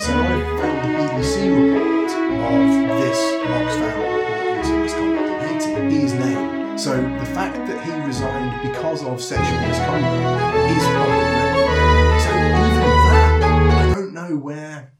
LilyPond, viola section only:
\new Staff \with { instrumentName = "Viola section" } { \time 4/4 \key b \mixolydian \tempo 4 = 104 b'8 gis'8 fis'4 a'4 gis'8 fis'8 | e'4 cis''4 b'8 a'4. | gis'4 fis'8 e'8 gis'8 fis'8 e'4 | dis'4 dis'4 gis'4 fis'4 |
gis'8 e'16 fis'16 e'8 fis'16 gis'16 a'8 b'16 gis'16 a'8. cis''16 | b'8. a'16 gis'8 fis'8 b'8 a'8 gis'8 fis'8 | }